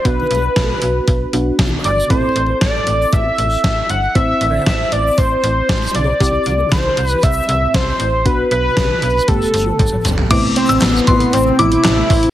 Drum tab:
CC |----------------|----------------|----------------|----------------|
HH |x-x-x-x-x-x-x-x-|x-x-x-x-x-x-x-x-|x-x-x-x-x-x-x-x-|x-x-x-x-x-x-x-x-|
CP |----------------|----------------|----------------|----------------|
SD |----o-------o---|----o-------o---|----o-------o---|----o-------o---|
T1 |----------------|----------------|----------------|----------------|
T2 |----------------|----------------|----------------|----------------|
FT |----------------|----------------|----------------|----------------|
BD |o---o---o---o---|o---o---o---o---|o---o---o---o---|o---o---o---o---|

CC |----------------|x---------------|
HH |x-x-x-x-x-x-x-x-|x-xxx-xxx-xxx-ox|
CP |----------------|----x-------x---|
SD |----o-----------|----o-------o---|
T1 |------------o---|----------------|
T2 |--------------o-|----------------|
FT |---------------o|----------------|
BD |o---o---o---o---|o-----o-------o-|